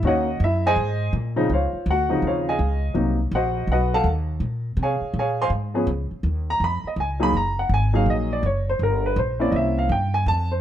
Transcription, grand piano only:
0.04 0.26 D#3 medium
0.04 0.26 A#3 medium
0.04 0.26 C#4 medium
0.04 0.26 F#4 medium
0.04 0.40 C#5 medium
0.04 0.40 D#5 medium
0.04 0.40 F#5 medium
0.44 0.66 E4 medium
0.44 0.65 E5 medium
0.66 1.11 G#4 medium
0.66 1.11 C5 medium
0.66 1.11 D#5 medium
0.66 1.11 G#5 loud
1.36 1.48 C#3 medium
1.36 1.48 F3 medium
1.36 1.48 C4 medium
1.36 1.48 D#4 medium
1.53 1.85 F4 medium
1.53 1.86 C5 medium
1.53 1.86 C#5 medium
1.53 1.85 F5 medium
1.91 2.22 F#4 medium
1.91 2.22 F#5 loud
2.09 2.56 C#3 medium
2.09 2.56 F3 medium
2.09 2.56 C4 medium
2.09 2.56 D#4 medium
2.27 2.48 F4 medium
2.27 2.48 C5 medium
2.27 2.48 C#5 medium
2.27 2.48 F5 medium
2.49 2.93 G#4 medium
2.49 2.93 D#5 medium
2.49 2.93 F5 medium
2.49 2.93 G#5 medium
2.94 3.16 C3 medium
2.94 3.16 F#3 medium
2.94 3.17 A#3 medium
2.94 3.17 D#4 medium
3.35 3.68 F#4 medium
3.35 3.68 C5 medium
3.35 3.68 D#5 medium
3.35 3.67 F#5 medium
3.72 3.94 F#4 medium
3.72 3.94 B4 medium
3.72 3.93 D#5 medium
3.72 3.93 F#5 medium
3.94 4.06 A4 medium
3.94 4.05 F5 medium
3.94 4.05 F#5 medium
3.94 4.05 A5 loud
4.83 5.15 G#4 medium
4.83 5.14 C#5 medium
4.83 5.15 F5 medium
4.83 5.14 G#5 medium
5.19 5.40 G#4 medium
5.19 5.40 C#5 medium
5.19 5.40 F5 medium
5.19 5.40 G#5 medium
5.42 5.48 C5 medium
5.42 5.48 F5 medium
5.42 5.48 G#5 medium
5.42 5.48 C6 loud
5.74 5.86 F3 medium
5.74 5.86 B3 medium
5.74 5.86 C#4 medium
5.74 5.86 G#4 medium
6.50 6.61 A#5 loud
6.64 6.85 B5 loud
6.87 6.98 D#5 medium
7.00 7.22 G#5 medium
7.20 7.31 F#3 medium
7.20 7.32 A#3 medium
7.20 7.32 D#4 medium
7.20 7.32 G#4 medium
7.20 7.34 B5 loud
7.37 7.58 A#5 medium
7.59 7.70 F#5 medium
7.74 7.95 G#5 loud
7.93 8.40 F#3 medium
7.93 8.40 A#3 medium
7.93 8.41 D#4 medium
7.93 8.40 G#4 medium
7.93 8.07 F5 loud
8.10 8.31 D#5 medium
8.33 8.44 D5 medium
8.46 8.68 C#5 medium
8.69 8.81 C5 medium
8.83 9.05 A#4 medium
9.06 9.17 B4 medium
9.18 9.41 C5 medium
9.40 9.87 A#3 medium
9.40 9.87 C4 medium
9.40 9.87 C#4 medium
9.40 9.87 E4 medium
9.40 9.53 D5 medium
9.51 9.54 D#5 medium
9.56 9.78 E5 medium
9.78 9.90 F5 medium
9.92 10.14 G5 medium
10.14 10.26 G#5 loud
10.28 10.51 A5 loud
10.52 10.61 C5 medium

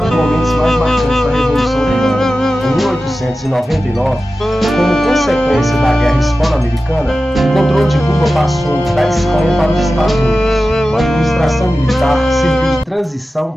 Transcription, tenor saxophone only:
0.11 1.68 B3 medium
1.67 3.44 C4 medium
4.40 4.70 A3 medium
4.69 5.29 D4 loud
5.27 5.59 C4 medium
5.58 6.46 D4 medium
7.09 8.02 C4 medium
8.00 8.28 A#3 medium
8.30 10.09 F3 medium
10.08 10.99 A3 medium
10.98 11.72 A#3 medium
11.88 11.94 B3 medium
11.92 12.83 C4 loud

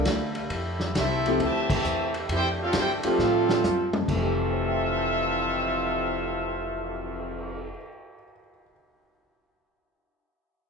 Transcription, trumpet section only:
0.00 0.33 A#3 medium
0.00 0.33 G4 medium
0.00 0.33 D5 medium
0.96 1.38 C4 medium
0.96 1.38 G4 medium
0.96 1.37 A4 medium
0.96 1.38 E5 loud
1.43 1.72 G4 loud
1.43 1.71 C5 loud
1.43 1.71 E5 loud
1.43 1.71 A5 loud
1.74 2.13 G4 medium
1.74 2.13 C5 medium
1.74 2.13 E5 medium
1.74 2.13 A5 medium
2.34 2.46 E4 medium
2.34 2.46 A4 medium
2.34 2.47 C5 loud
2.34 2.46 G5 loud
2.61 2.74 C4 medium
2.61 2.75 G4 medium
2.61 2.75 A4 medium
2.61 2.75 F5 loud
2.77 2.90 E4 medium
2.77 2.90 A4 medium
2.77 2.90 C5 loud
2.77 2.90 G5 loud
3.06 3.91 C4 medium
3.06 3.90 G4 medium
3.06 3.90 A4 medium
3.06 3.90 F5 loud
4.09 7.72 C4 medium
4.09 7.72 A4 medium
4.09 7.71 E5 loud
4.09 7.71 F5 medium

